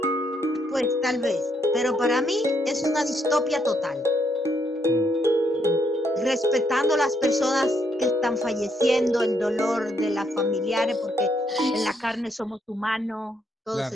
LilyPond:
\new Staff \with { instrumentName = "Music box" } { \time 3/4 \key b \major \tempo 4 = 75 << { dis'''2 gis'8 b'8 | cis''8 dis''8 dis''4 cis''4 | b'8 ais'8 gis'4 gis'8 b'8 | cis''8 dis''8 dis''8 r8 cis''4 |
dis''2 fis''8 b''8 | } \\ { cis'8 dis'8 b'8 cis''8 b'8 dis'8 | cis'8 dis'8 b'8 cis''8 b'8 dis'8 | e'8 gis'8 b'8 e''8 b'8 gis'8 | dis'8 fis'8 b'8 dis''8 ais'8 fis'8 |
cis'8 dis'8 b'8 cis''8 b'8 dis'8 | } >> }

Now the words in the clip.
pues tal vez. Pero para mí es una distopia total. Mm. respetando las personas que están falleciendo, el dolor de las familiares, porque en la carne somos humanos, todo Claro.